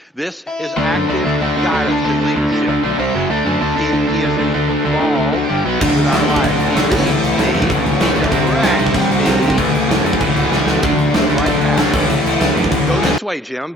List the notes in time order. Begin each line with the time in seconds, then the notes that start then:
0.47 E4 E5
0.76 D2 D3 A3 D4 D5
0.93 F#2 D3 A3 D4
1.08 D2 D3 A3 D4 E5
1.13 E4
1.25 D2 D3 A3 D4
1.40 D2 D3 A3 D4 F#4 F#5
1.57 D2 D3 A3 D4
1.72 D2 D3 A3 D4 F#4
1.76 F#5
1.88 D2 D3 A3 D4 A4
1.92 A5
2.04 D2 D3 A3 D4
2.20 D3 A3 D4
2.35 D2 D3 A3 D4
2.51 A2 D3 A3 D4
2.67 D2 D3 A3 D4
2.83 B1 D3 A3 D4
2.98 C2 C3 G3 C4 E4 E5
3.14 F#1 F#2 C#3 F#3
3.30 D2 D3 A3 D4 D5
3.45 F#2 D3 A3 D4 A4 A5
3.61 D2 D3 A3 D4
3.76 D2 D3 A3 D4
3.92 D2 D3 A3 D4
4.08 D2 D3 A3 D4
4.24 D2 D3 A3 D4
4.38 D2 D3 A3 D4
4.53 D2 D3 A3 D4
4.69 D3 A3 D4
4.74 G#5
4.84 D2 D3 A3 D4
5.00 A2 D3 A3 D4
5.16 D2 D3 A3 D4
5.33 D2 D3 A3 D4 F#4 F#5
5.44 G4 G5
5.48 G1 G2 D3 G3
5.65 B1 B2 F#3 B3 F#4 F#5
5.80 D2 D3 A3 D4, kick, crash
5.96 D2, crash
6.11 D2 D3 A3 D4 E5, snare, crash
6.15 E4
6.28 D2 D3 A3 D4, crash
6.36 kick
6.43 B1 D3 A3 D4, kick, crash
6.47 D4 D5
6.59 D2, crash
6.75 B1 D3 A3 C#4 D4 C#5, snare, crash
6.90 C#2 A2 E3 A3, kick, crash
7.06 C#2 A2 E3 A3 E5, crash
7.10 E4
7.23 C#2, crash
7.37 C#2 A2 E3 A3, snare, crash
7.53 F#2 A2 E3 A3, crash
7.62 kick
7.69 C#2 A2 E3 A3, kick, crash
7.84 C#2 C#4, crash
7.89 C#5
8.00 C#2 A2 E3 A3, snare, crash
8.16 C#2 A2 E3 A3 E4, crash
8.20 E5
8.24 kick
8.31 C2 C3 G3 C4, kick, crash
8.47 C2, crash
8.62 C2 C3 G3 C4, snare, crash
8.79 C2 C3 G3 C4, crash
8.87 kick
8.94 A1 C3 G3 C4 G4 G5, kick, crash
9.10 C2 F#4 F#5, crash
9.24 C2 C3 G3 C4 F#4 F#5, snare, crash
9.40 D2 C3 G3 C4 G4 G5, crash
9.50 kick
9.57 C#2 A2 E3 A3 G#4 G#5, kick, crash
9.74 C#2, crash
9.88 C#2 A2 E3 A3, snare, crash
10.03 F#2 A2 E3 A3, crash
10.13 kick
10.20 C#2 A2 E3 A3, kick, crash
10.36 C#2 F#4 F#5, crash
10.45 G#4 G#5
10.52 C#2 A2 E3 A3, snare
10.66 C#2 A2 E3 A3, snare
10.71 F#4 F#5
10.82 D2 D3 A3 D4, kick, crash
10.98 D2, crash
11.11 D2 D3 A3 D5, snare, crash
11.15 D4 E5
11.19 E4
11.29 D2 D3 A3 D4, crash
11.38 kick
11.45 B1 D3 A3 D4 D5, kick, crash
11.49 D4
11.61 D2, crash
11.76 C2 D3 A3 C#4 D4 C#5, snare, crash
11.93 C#2 A2 E3 A3, kick, crash
12.08 C#2 A2 E3 A3 E4 E5, crash
12.24 C#2, crash
12.40 C#2 A2 E3 A3, snare, crash
12.55 F#2 A2 E3 A3, crash
12.64 kick
12.71 C#2 A2 E3 A3, kick, crash
12.86 C#2 F#5, crash
12.90 F#4
12.96 G#4 G#5
13.02 C#2 A2 E3 A3, snare, crash